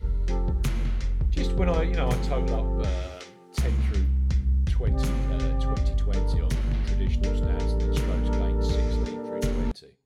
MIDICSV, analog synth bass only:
0, 0, Header, 1, 2, 480
1, 0, Start_track
1, 0, Key_signature, -2, "minor"
1, 0, Tempo, 731707
1, 1867, Time_signature, 4, 2, 24, 8
1, 6372, End_track
2, 0, Start_track
2, 0, Title_t, "Analog synth bass"
2, 0, Program_c, 0, 38
2, 0, Note_on_c, 0, 29, 97
2, 645, Note_off_c, 0, 29, 0
2, 671, Note_on_c, 0, 29, 92
2, 1128, Note_off_c, 0, 29, 0
2, 1153, Note_on_c, 0, 31, 81
2, 1849, Note_off_c, 0, 31, 0
2, 2348, Note_on_c, 0, 36, 87
2, 2562, Note_off_c, 0, 36, 0
2, 2590, Note_on_c, 0, 36, 92
2, 3048, Note_off_c, 0, 36, 0
2, 3064, Note_on_c, 0, 31, 79
2, 3525, Note_off_c, 0, 31, 0
2, 3551, Note_on_c, 0, 31, 86
2, 3763, Note_off_c, 0, 31, 0
2, 3785, Note_on_c, 0, 31, 96
2, 4485, Note_off_c, 0, 31, 0
2, 4510, Note_on_c, 0, 31, 98
2, 4968, Note_off_c, 0, 31, 0
2, 4991, Note_on_c, 0, 33, 73
2, 5928, Note_off_c, 0, 33, 0
2, 6185, Note_on_c, 0, 29, 84
2, 6372, Note_off_c, 0, 29, 0
2, 6372, End_track
0, 0, End_of_file